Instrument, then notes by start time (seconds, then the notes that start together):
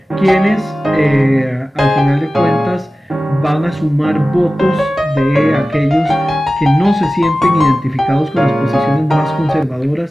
grand piano
0.10 D#3 G3 C#4
0.28 G4 C#5 D#5 G5
0.47 F4 F5
0.85 G#2 D#3 C4 D#4 G#4 C5 D#5
1.79 G#4 C5 D#5 G#5
1.98 G4 G5
2.35 A#2 G#3 C#4 G#4 C#5 F5 G#5
3.10 D#3 G3 C#4
4.04 G#2 D#3 C4
4.59 G#2 D#3 C4 C5
4.79 C#5
4.97 D#5
5.17 C5
5.35 A#2 G#3 C#4 C#5
5.54 D5
5.73 D#5
5.91 F5
6.05 D#3 F#5
6.10 G3 C#4 G5
6.28 G#5
6.47 A#5
6.66 G5
6.85 G#5
7.03 A#5
7.23 C6
7.41 G#2 D#3 C4 C#6
7.60 C6
7.99 G4 G5
8.36 A#2 G#3 C#4 F4 A#4 C#5 F5
8.73 G#4 C#5 F5 G#5
9.10 D#3 G3 C#4 A#4 D#5 G5 A#5
9.49 G4 C#5 D#5 G5